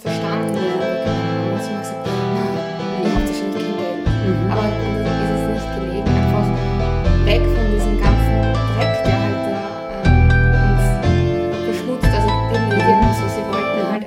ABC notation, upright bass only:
X:1
M:4/4
L:1/8
Q:1/4=120
K:Am
V:1 name="Upright bass" clef=bass
z8 | z8 | A,,,8 | E,,,4 F,,,4 |
A,,,4 A,, z3 | E,,,4 F,,, z3 | A,,,4 A,, z3 |]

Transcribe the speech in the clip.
verstanden, Ja. warum wir keinen haben. Und sie haben gesagt, na, Mhm. ihr habt wahrscheinlich kein Geld. Mhm. Aber und dann ist es nicht gelegen, einfach weg von diesem ganzen Dreck, der halt da ähm, uns verschmutzt, also die Medien Mhm. und so. Sie wollten Mhm. halt